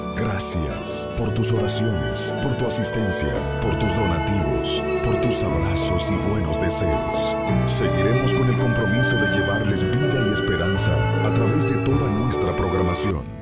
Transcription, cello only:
0, 0, Header, 1, 2, 480
1, 0, Start_track
1, 0, Key_signature, 2, "major"
1, 0, Tempo, 1056338
1, 1521, Time_signature, 4, 2, 24, 8
1, 2484, Tempo, 1005025
1, 3444, Tempo, 1090909
1, 4884, Tempo, 1169591
1, 5364, Tempo, 1226994
1, 5828, End_track
2, 0, Start_track
2, 0, Title_t, "Cello"
2, 0, Program_c, 0, 42
2, 560, Note_on_c, 0, 66, 66
2, 801, Note_on_c, 0, 67, 66
2, 808, Note_off_c, 0, 66, 0
2, 1042, Note_on_c, 0, 69, 62
2, 1048, Note_off_c, 0, 67, 0
2, 1279, Note_off_c, 0, 69, 0
2, 1281, Note_on_c, 0, 71, 73
2, 1533, Note_on_c, 0, 69, 88
2, 1540, Note_off_c, 0, 71, 0
2, 2007, Note_on_c, 0, 66, 93
2, 2014, Note_off_c, 0, 69, 0
2, 2494, Note_on_c, 0, 64, 75
2, 2501, Note_off_c, 0, 66, 0
2, 2970, Note_off_c, 0, 64, 0
2, 2973, Note_on_c, 0, 69, 86
2, 3447, Note_on_c, 0, 67, 110
2, 3454, Note_off_c, 0, 69, 0
2, 3934, Note_on_c, 0, 62, 91
2, 3941, Note_off_c, 0, 67, 0
2, 4402, Note_on_c, 0, 66, 101
2, 4409, Note_off_c, 0, 62, 0
2, 4640, Note_on_c, 0, 67, 86
2, 4647, Note_off_c, 0, 66, 0
2, 4885, Note_on_c, 0, 69, 89
2, 4891, Note_off_c, 0, 67, 0
2, 5114, Note_off_c, 0, 69, 0
2, 5116, Note_on_c, 0, 67, 79
2, 5357, Note_off_c, 0, 67, 0
2, 5364, Note_on_c, 0, 66, 92
2, 5828, Note_off_c, 0, 66, 0
2, 5828, End_track
0, 0, End_of_file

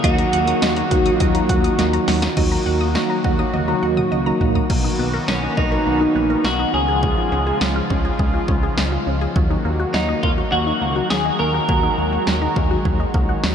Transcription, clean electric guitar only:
0, 0, Header, 1, 2, 480
1, 0, Start_track
1, 0, Key_signature, -6, "minor"
1, 0, Tempo, 582524
1, 31, Time_signature, 4, 2, 24, 8
1, 11162, End_track
2, 0, Start_track
2, 0, Title_t, "Clean electric guitar"
2, 0, Program_c, 0, 27
2, 32, Note_on_c, 0, 66, 94
2, 931, Note_off_c, 0, 66, 0
2, 931, Note_on_c, 0, 65, 94
2, 1439, Note_off_c, 0, 65, 0
2, 4353, Note_on_c, 0, 61, 78
2, 4590, Note_off_c, 0, 61, 0
2, 4593, Note_on_c, 0, 63, 91
2, 5314, Note_on_c, 0, 66, 103
2, 5334, Note_off_c, 0, 63, 0
2, 5536, Note_off_c, 0, 66, 0
2, 5553, Note_on_c, 0, 68, 95
2, 6239, Note_off_c, 0, 68, 0
2, 8191, Note_on_c, 0, 63, 83
2, 8415, Note_off_c, 0, 63, 0
2, 8429, Note_on_c, 0, 65, 83
2, 8494, Note_off_c, 0, 65, 0
2, 8669, Note_on_c, 0, 66, 94
2, 9145, Note_off_c, 0, 66, 0
2, 9148, Note_on_c, 0, 68, 105
2, 9384, Note_off_c, 0, 68, 0
2, 9387, Note_on_c, 0, 70, 98
2, 10076, Note_off_c, 0, 70, 0
2, 11162, End_track
0, 0, End_of_file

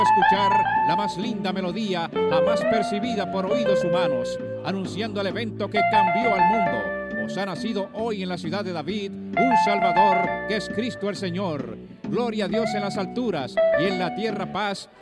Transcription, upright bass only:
0, 0, Header, 1, 3, 480
1, 0, Start_track
1, 0, Tempo, 450789
1, 1784, Time_signature, 4, 2, 24, 8
1, 15502, End_track
2, 0, Start_track
2, 0, Title_t, "Upright bass"
2, 0, Program_c, 0, 32
2, 0, Note_on_c, 0, 33, 94
2, 160, Note_off_c, 0, 33, 0
2, 337, Note_on_c, 0, 34, 90
2, 805, Note_off_c, 0, 34, 0
2, 813, Note_on_c, 0, 35, 80
2, 1284, Note_off_c, 0, 35, 0
2, 1303, Note_on_c, 0, 37, 96
2, 1769, Note_off_c, 0, 37, 0
2, 1789, Note_on_c, 0, 38, 81
2, 2253, Note_off_c, 0, 38, 0
2, 2264, Note_on_c, 0, 42, 81
2, 2731, Note_off_c, 0, 42, 0
2, 2758, Note_on_c, 0, 40, 83
2, 3219, Note_off_c, 0, 40, 0
2, 3227, Note_on_c, 0, 42, 88
2, 3691, Note_off_c, 0, 42, 0
2, 3697, Note_on_c, 0, 38, 85
2, 4169, Note_off_c, 0, 38, 0
2, 4184, Note_on_c, 0, 35, 84
2, 4653, Note_off_c, 0, 35, 0
2, 4679, Note_on_c, 0, 33, 79
2, 5141, Note_off_c, 0, 33, 0
2, 5160, Note_on_c, 0, 32, 92
2, 5622, Note_off_c, 0, 32, 0
2, 5648, Note_on_c, 0, 33, 90
2, 6106, Note_off_c, 0, 33, 0
2, 6126, Note_on_c, 0, 34, 83
2, 6421, Note_off_c, 0, 34, 0
2, 6618, Note_on_c, 0, 35, 88
2, 7072, Note_off_c, 0, 35, 0
2, 7091, Note_on_c, 0, 36, 93
2, 7548, Note_off_c, 0, 36, 0
2, 7565, Note_on_c, 0, 38, 91
2, 7861, Note_off_c, 0, 38, 0
2, 8043, Note_on_c, 0, 40, 87
2, 8340, Note_off_c, 0, 40, 0
2, 8502, Note_on_c, 0, 42, 83
2, 8974, Note_off_c, 0, 42, 0
2, 8987, Note_on_c, 0, 45, 87
2, 9456, Note_off_c, 0, 45, 0
2, 9468, Note_on_c, 0, 43, 84
2, 9931, Note_off_c, 0, 43, 0
2, 9937, Note_on_c, 0, 41, 87
2, 10246, Note_off_c, 0, 41, 0
2, 10418, Note_on_c, 0, 38, 76
2, 10891, Note_off_c, 0, 38, 0
2, 10902, Note_on_c, 0, 35, 94
2, 11373, Note_off_c, 0, 35, 0
2, 11393, Note_on_c, 0, 32, 80
2, 11694, Note_off_c, 0, 32, 0
2, 11874, Note_on_c, 0, 34, 81
2, 12338, Note_off_c, 0, 34, 0
2, 12344, Note_on_c, 0, 35, 86
2, 12648, Note_off_c, 0, 35, 0
2, 12821, Note_on_c, 0, 37, 92
2, 13291, Note_off_c, 0, 37, 0
2, 13301, Note_on_c, 0, 38, 84
2, 13770, Note_off_c, 0, 38, 0
2, 13784, Note_on_c, 0, 35, 82
2, 14252, Note_off_c, 0, 35, 0
2, 14269, Note_on_c, 0, 36, 80
2, 14734, Note_off_c, 0, 36, 0
2, 14748, Note_on_c, 0, 40, 95
2, 15213, Note_off_c, 0, 40, 0
2, 15223, Note_on_c, 0, 38, 93
2, 15502, Note_off_c, 0, 38, 0
2, 15502, End_track
3, 0, Start_track
3, 0, Title_t, "Muted upright bass strokes"
3, 183, Note_on_c, 9, 29, 42
3, 289, Note_off_c, 9, 29, 0
3, 6454, Note_on_c, 9, 29, 39
3, 6560, Note_off_c, 9, 29, 0
3, 7888, Note_on_c, 9, 29, 39
3, 7995, Note_off_c, 9, 29, 0
3, 8364, Note_on_c, 9, 29, 39
3, 8471, Note_off_c, 9, 29, 0
3, 10265, Note_on_c, 9, 29, 39
3, 10371, Note_off_c, 9, 29, 0
3, 11723, Note_on_c, 9, 29, 39
3, 11830, Note_off_c, 9, 29, 0
3, 12676, Note_on_c, 9, 29, 36
3, 12782, Note_off_c, 9, 29, 0
3, 15502, End_track
0, 0, End_of_file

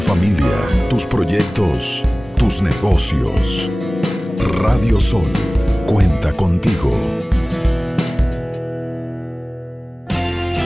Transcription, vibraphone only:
0, 0, Header, 1, 2, 480
1, 0, Start_track
1, 0, Key_signature, -5, "major"
1, 0, Tempo, 659341
1, 536, Time_signature, 4, 2, 24, 8
1, 6244, End_track
2, 0, Start_track
2, 0, Title_t, "Vibraphone"
2, 0, Program_c, 0, 11
2, 0, Control_c, 0, 64, 127
2, 0, Note_on_c, 0, 58, 86
2, 0, Note_on_c, 0, 65, 71
2, 0, Note_on_c, 0, 68, 74
2, 0, Note_on_c, 0, 73, 84
2, 495, Note_off_c, 0, 58, 0
2, 502, Note_off_c, 0, 65, 0
2, 508, Note_on_c, 0, 61, 67
2, 510, Note_off_c, 0, 68, 0
2, 518, Note_off_c, 0, 73, 0
2, 522, Note_on_c, 0, 68, 60
2, 538, Note_on_c, 0, 72, 64
2, 546, Control_c, 0, 64, 0
2, 553, Note_on_c, 0, 77, 69
2, 677, Control_c, 0, 64, 127
2, 2413, Note_off_c, 0, 61, 0
2, 2419, Note_on_c, 0, 54, 78
2, 2420, Note_off_c, 0, 68, 0
2, 2428, Note_off_c, 0, 72, 0
2, 2435, Note_off_c, 0, 77, 0
2, 2435, Note_on_c, 0, 61, 73
2, 2451, Note_on_c, 0, 65, 70
2, 2464, Control_c, 0, 64, 0
2, 2465, Note_on_c, 0, 70, 89
2, 2585, Control_c, 0, 64, 127
2, 3856, Note_off_c, 0, 61, 0
2, 3864, Note_off_c, 0, 65, 0
2, 3872, Note_off_c, 0, 70, 0
2, 3896, Note_on_c, 0, 70, 71
2, 3900, Note_on_c, 0, 61, 59
2, 4039, Note_off_c, 0, 70, 0
2, 4041, Note_off_c, 0, 61, 0
2, 4050, Note_on_c, 0, 73, 70
2, 4055, Note_on_c, 0, 65, 60
2, 4133, Note_off_c, 0, 73, 0
2, 4136, Note_off_c, 0, 65, 0
2, 4137, Note_on_c, 0, 77, 73
2, 4279, Note_off_c, 0, 77, 0
2, 4287, Note_on_c, 0, 78, 64
2, 4292, Note_on_c, 0, 70, 56
2, 4328, Note_off_c, 0, 54, 0
2, 4372, Note_off_c, 0, 78, 0
2, 4374, Note_off_c, 0, 70, 0
2, 4386, Control_c, 0, 64, 0
2, 4514, Control_c, 0, 64, 127
2, 6244, End_track
0, 0, End_of_file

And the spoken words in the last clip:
familia, tus proyectos, tus negocios. Radio Sol cuenta contigo.